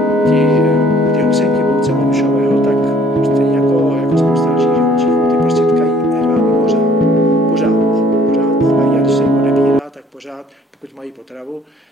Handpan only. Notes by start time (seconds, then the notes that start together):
Already playing: G#3
0.10 G#4
0.25 D#3 B3
0.57 E4
0.74 B3
0.90 G#3
1.06 G#4
1.22 B3
1.54 G#4
1.70 C#4
1.86 C#3
2.02 C#4
2.18 G#4
2.51 G#3 C#4
2.67 G#4
2.83 C#4
3.16 C#3 E4
3.31 C#4
3.63 G#4
3.79 C#4
4.11 E3 E4
4.28 B3
4.59 G#4
4.76 B3
5.08 E4
5.24 B3
5.40 E3
5.56 G#4
5.72 B3
6.04 E4
6.21 B3
6.36 A3
6.53 C#4
6.69 G#4
7.01 E3 C#4
7.16 G#4
7.32 C#4
7.64 A3 E4
7.81 C#4
8.13 G#4
8.29 C#4
8.60 C#3 E4
8.77 B3
9.09 G#4
9.26 G#3 C#4
9.57 G#4
9.74 C#4